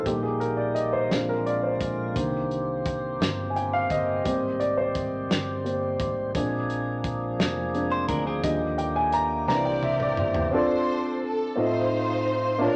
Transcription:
0.05 1.07 A#1 medium
0.05 1.10 D#3 medium
0.05 1.07 G3 soft
0.05 1.10 G3 medium
0.05 4.21 A#3 medium
0.05 1.07 A#3 soft
0.05 1.07 D#4 medium
0.05 1.10 G4 medium
0.05 0.24 G4 medium
0.05 kick medium
0.05 closed hi-hat medium
0.23 0.41 G#4 medium
0.40 0.59 A#4 medium
0.40 closed hi-hat soft
0.57 0.76 D5 medium
0.75 0.93 D#5 medium
0.75 closed hi-hat medium
0.93 1.26 C5 medium
1.09 1.77 A#1 medium
1.09 2.16 D3 medium
1.09 1.57 G#3 soft
1.09 2.15 G#3 soft
1.09 1.57 C4 soft
1.09 1.57 D4 medium
1.09 2.16 F4 medium
1.09 snare medium
1.09 closed hi-hat medium
1.29 1.45 A#4 medium
1.46 1.64 D5 medium
1.46 closed hi-hat soft
1.63 1.71 C5 medium
1.81 2.16 A#1 medium
1.81 kick medium
1.81 closed hi-hat medium
2.14 3.17 C2 medium
2.14 6.31 C3 medium
2.14 4.21 D3 soft
2.14 4.21 D#3 soft
2.14 4.21 A#3 soft
2.14 4.24 C4 medium
2.14 6.31 G4 medium
2.14 kick loud
2.14 closed hi-hat medium
2.51 closed hi-hat soft
2.86 kick medium
2.86 closed hi-hat medium
3.20 3.86 G1 medium
3.20 snare medium
3.20 closed hi-hat medium
3.50 3.55 G#5 medium
3.56 3.74 G5 medium
3.56 closed hi-hat soft
3.73 3.91 F5 medium
3.90 4.23 G1 medium
3.90 4.63 D#5 medium
3.90 kick medium
3.90 closed hi-hat medium
4.24 5.26 G#1 medium
4.24 5.63 G3 soft
4.24 6.33 G3 medium
4.24 5.63 A#3 soft
4.24 5.63 C4 soft
4.24 6.33 C4 medium
4.24 kick loud
4.24 closed hi-hat medium
4.60 4.76 D5 medium
4.60 closed hi-hat soft
4.77 5.78 C5 medium
4.95 kick medium
4.95 closed hi-hat medium
5.30 5.96 G1 medium
5.30 snare medium
5.30 closed hi-hat medium
5.64 5.96 G3 soft
5.64 5.96 A#3 soft
5.64 5.96 C4 soft
5.64 closed hi-hat medium
6.00 6.32 G#1 medium
6.00 kick loud
6.00 closed hi-hat medium
6.35 7.36 A#1 medium
6.35 8.42 F3 medium
6.35 7.73 G#3 medium
6.35 10.49 A#3 medium
6.35 7.73 C4 soft
6.35 8.42 D4 medium
6.35 7.74 D4 medium
6.35 8.42 G#4 medium
6.35 kick loud
6.35 closed hi-hat medium
6.70 closed hi-hat soft
7.04 kick medium
7.04 closed hi-hat medium
7.39 8.05 F1 medium
7.39 snare medium
7.39 closed hi-hat medium
7.74 8.06 G#3 soft
7.74 8.06 C4 soft
7.74 8.06 D4 soft
7.74 closed hi-hat soft
7.92 8.08 C5 medium
8.08 8.41 D2 medium
8.08 8.26 D4 medium
8.08 8.25 A#4 medium
8.08 kick loud
8.08 closed hi-hat medium
8.27 8.60 C4 medium
8.27 8.60 G#4 medium
8.43 9.44 D#2 medium
8.43 9.47 D3 medium
8.43 9.44 D3 medium
8.43 9.44 F3 soft
8.43 9.44 G3 soft
8.43 9.46 G4 medium
8.43 8.80 D#5 medium
8.43 kick loud
8.43 closed hi-hat medium
8.78 8.94 G5 medium
8.78 closed hi-hat soft
8.96 9.12 G#5 medium
9.12 9.47 A#5 loud
9.12 closed hi-hat medium
9.47 10.14 C2 loud
9.47 9.94 E3 medium
9.47 10.51 E3 medium
9.47 9.94 A#3 soft
9.47 10.51 C4 medium
9.47 9.95 D4 medium
9.47 10.51 G4 medium
9.47 10.49 G4 medium
9.47 10.49 A#4 medium
9.47 10.14 D5 loud
9.47 9.64 A#5 medium
9.47 snare soft
9.65 9.83 G5 medium
9.83 10.01 E5 medium
9.83 high tom medium
10.00 10.50 D5 medium
10.00 mid tom medium
10.17 10.49 G1 medium
10.17 mid tom loud
10.34 floor tom medium
10.51 11.37 C4 medium
10.51 11.37 D4 medium
10.51 11.38 F4 medium
10.51 11.38 A4 medium
10.51 11.24 A4 medium
10.51 11.19 C5 loud
10.51 11.39 D5 medium
11.25 11.56 A4 medium
11.56 12.57 A2 medium
11.56 12.41 C4 medium
11.56 12.41 D#4 medium
11.56 12.41 F4 medium
11.56 12.42 A4 medium
11.56 12.43 D#5 medium
11.60 12.58 D#4 medium
11.60 12.59 F4 medium
11.60 12.63 C5 loud
12.58 12.76 A#2 medium
12.58 12.76 A#3 medium
12.58 12.76 D4 medium
12.58 12.76 F4 medium
12.58 12.68 C#5 medium
12.58 12.76 A5 medium
12.64 12.76 D4 medium
12.64 12.76 F4 medium
12.64 12.76 A#4 loud
12.68 12.76 D5 medium

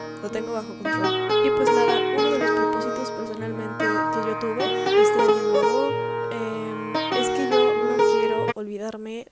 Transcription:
0.00 0.92 A#2 medium
0.00 1.55 D#3 soft
0.00 0.31 A#3 medium
0.31 2.17 A#3 soft
0.85 1.05 D#4 medium
0.93 3.39 A#2 medium
1.04 1.29 F#4 medium
1.29 1.68 G#4 medium
1.55 4.02 D#3 medium
1.67 1.89 A#4 medium
1.88 2.17 F#4 medium
2.17 2.78 A#3 medium
2.17 2.42 G#4 medium
2.41 3.34 D#4 medium
2.78 4.65 A#3 medium
3.39 5.88 A#2 medium
3.80 4.56 D#4 medium
4.02 6.52 D#3 medium
4.60 4.86 F#4 medium
4.65 5.27 A#3 medium
4.86 5.20 G#4 medium
5.19 5.28 A#4 medium
5.27 7.14 A#3 medium
5.27 5.54 G#4 medium
5.54 5.62 C#5 medium
5.62 6.45 A#4 medium
5.89 8.37 A#2 medium
6.52 8.53 D#3 medium
6.94 7.11 D#4 medium
7.12 7.76 A#3 medium
7.12 7.51 F#4 medium
7.51 7.94 G#4 loud
7.76 8.53 A#3 medium
7.99 8.49 A#4 medium
8.38 8.53 A#2 medium
8.48 8.53 A#3 medium

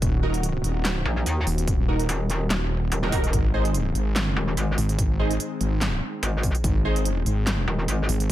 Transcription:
0.00 0.63 D#1 loud
0.00 3.29 D#3 medium
0.00 8.32 C4 medium
0.00 3.29 F#4 medium
0.00 kick loud
0.00 closed hi-hat medium
0.23 0.34 D#4 medium
0.23 0.34 F#4 medium
0.23 0.34 A#4 loud
0.34 closed hi-hat medium
0.43 closed hi-hat medium
0.64 1.04 D#1 loud
0.64 closed hi-hat medium
0.85 snare loud
0.85 clap medium
0.85 closed hi-hat medium
1.05 1.25 A#1 loud
1.26 1.45 D#2 loud
1.26 closed hi-hat medium
1.47 2.07 D#1 loud
1.47 open hi-hat medium
1.58 closed hi-hat medium
1.68 kick loud
1.68 closed hi-hat medium
1.88 1.99 D#4 medium
1.88 1.99 F#4 medium
1.88 1.99 A#4 loud
2.00 closed hi-hat medium
2.09 2.49 D#1 loud
2.09 closed hi-hat medium
2.30 closed hi-hat soft
2.50 2.90 D#1 loud
2.50 snare loud
2.50 clap medium
2.50 closed hi-hat medium
2.92 3.11 D#1 loud
2.92 closed hi-hat medium
3.03 3.11 D#4 medium
3.03 3.11 F#4 medium
3.03 3.11 A#4 loud
3.03 snare soft
3.12 3.32 D#1 loud
3.12 3.23 D#4 loud
3.12 3.23 F#4 medium
3.12 3.23 A#4 loud
3.12 kick loud
3.12 open hi-hat medium
3.24 closed hi-hat medium
3.33 3.94 G#1 loud
3.33 8.32 D#3 medium
3.33 8.32 G#3 medium
3.33 kick loud
3.33 closed hi-hat medium
3.54 3.65 D#4 medium
3.54 3.65 G#4 medium
3.54 3.65 C5 loud
3.65 closed hi-hat soft
3.74 closed hi-hat medium
3.95 4.35 G#1 loud
3.95 closed hi-hat soft
4.16 snare loud
4.16 clap medium
4.16 closed hi-hat medium
4.37 4.56 D#1 loud
4.57 4.76 G#1 loud
4.57 closed hi-hat medium
4.78 5.39 G#1 loud
4.78 open hi-hat loud
4.89 closed hi-hat medium
4.99 kick loud
4.99 closed hi-hat medium
5.19 5.30 D#4 medium
5.19 5.30 G#4 medium
5.19 5.30 C5 loud
5.31 closed hi-hat medium
5.40 closed hi-hat medium
5.61 6.01 G#1 loud
5.61 closed hi-hat medium
5.81 snare loud
5.81 clap medium
5.81 closed hi-hat medium
6.23 6.53 G#1 loud
6.23 closed hi-hat medium
6.43 kick loud
6.43 open hi-hat loud
6.55 closed hi-hat medium
6.64 7.25 G#1 loud
6.64 kick loud
6.64 closed hi-hat medium
6.85 6.96 D#4 medium
6.85 6.96 G#4 medium
6.85 6.96 C5 loud
6.96 closed hi-hat medium
7.05 closed hi-hat medium
7.26 7.66 G#1 loud
7.26 closed hi-hat medium
7.47 snare loud
7.47 clap medium
7.47 closed hi-hat medium
7.68 7.87 D#1 loud
7.88 8.07 G#1 loud
7.88 closed hi-hat medium
8.09 8.32 G#1 loud
8.09 open hi-hat loud
8.20 closed hi-hat medium

